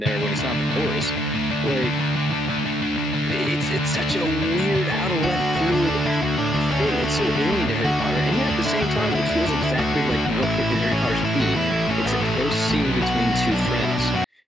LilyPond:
<<
  \new Staff \with { instrumentName = "Lead electric guitar" } { \time 4/4 \key d \major \tempo 4 = 185 r1 | r1 | r1 | r1 |
<fis' fis''>4. <d' d''>4 <e' e''>8 <fis' fis''>8 <d' d''>8~ | <d' d''>8 <cis' cis''>8 <b b'>8 <a a'>2 r8 | <fis' fis''>4. <d' d''>4 <e' e''>8 <fis' fis''>4 | <e' e''>4 <d' d''>8 <e' e''>8 <fis' fis''>4. r8 |
<e' e''>4. <cis' cis''>4 <e' e''>8 <fis' fis''>8 <e' e''>8~ | <e' e''>8 <cis' cis''>8 <b b'>8 <a a'>2 r8 | <fis' fis''>4. <d' d''>4 <e' e''>16 <d' d''>8. <fis' fis''>8 | }
  \new Staff \with { instrumentName = "Distorted electric guitar" } { \time 4/4 \key d \major <d a d'>8 <d a d'>8 <d a d'>8 <d a d'>8 <d a d'>8 <d a d'>8 <d a d'>8 <d a d'>8 | <d a d'>8 <d a d'>8 <d a d'>8 <d a d'>8 <d a d'>8 <d a d'>8 <d a d'>8 <d a d'>8 | <d a d'>8 <d a d'>8 <d a d'>8 <d a d'>8 <d a d'>8 <d a d'>8 <d a d'>8 <d a d'>8 | <d a d'>8 <d a d'>8 <d a d'>8 <d a d'>8 <d a d'>8 <d a d'>8 <d a d'>8 <d a d'>8 |
<d a d'>8 <d a d'>8 <d a d'>8 <d a d'>8 <d a d'>8 <d a d'>8 <d a d'>8 <d a d'>8 | <d a d'>8 <d a d'>8 <d a d'>8 <d a d'>8 <d a d'>8 <d a d'>8 <d a d'>8 <d a d'>8 | <d a d'>8 <d a d'>8 <d a d'>8 <d a d'>8 <d a d'>8 <d a d'>8 <d a d'>8 <d a d'>8 | <d a d'>8 <d a d'>8 <d a d'>8 <d a d'>8 <d a d'>8 <d a d'>8 <d a d'>8 <a, e a>8 |
<a, e a>8 <a, e a>8 <a, e a>8 <a, e a>8 <a, e a>8 <a, e a>8 <a, e a>8 <a, e a>8 | <a, e a>8 <a, e a>8 <a, e a>8 <a, e a>8 <a, e a>8 <a, e a>8 <a, e a>8 <b, fis b>8 | <b, fis b>8 <b, fis b>8 <b, fis b>8 <b, fis b>8 <b, fis b>8 <b, fis b>8 <b, fis b>8 <b, fis b>8 | }
  \new Staff \with { instrumentName = "Picked electric bass" } { \clef bass \time 4/4 \key d \major r1 | r1 | r1 | r1 |
d,8 d,8 d,8 d,8 d,8 d8 d,8 a,8 | d,8 d,8 d,8 d,8 d,8 d8 d,8 a,8 | d,8 d,8 d,8 d,8 d,8 d8 d,8 a,8 | d,8 d,8 d,8 d,8 d,8 d8 d,8 a,,8 |
a,,8 a,,8 a,,8 a,,8 a,,8 a,8 a,,8 e,8 | a,,8 a,,8 a,,8 a,,8 a,,8 a,8 bes,,8 b,,8 | b,,8 b,,8 b,,8 b,,8 b,,8 b,8 b,,8 fis,8 | }
>>